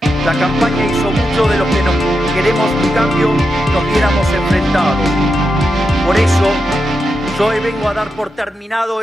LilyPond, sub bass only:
\new Staff \with { instrumentName = "Sub bass" } { \clef bass \time 4/4 \key d \minor \tempo 4 = 108 d,,8 r16 d,,16 d,,8 d,,8 d,,8 d,,8 c,8 e,,8 | d,,8 r16 d,,16 d,,8 d,,8 d,,8 d,,8 c,8 f,,8 | g,,8 r16 g,,16 g,,8 g,,8 g,,8 g,,8 f,8 e,,8 | d,,8 r16 d,,16 d,,8 d,,8 d,,8 d,,8 c,8 e,,8 | }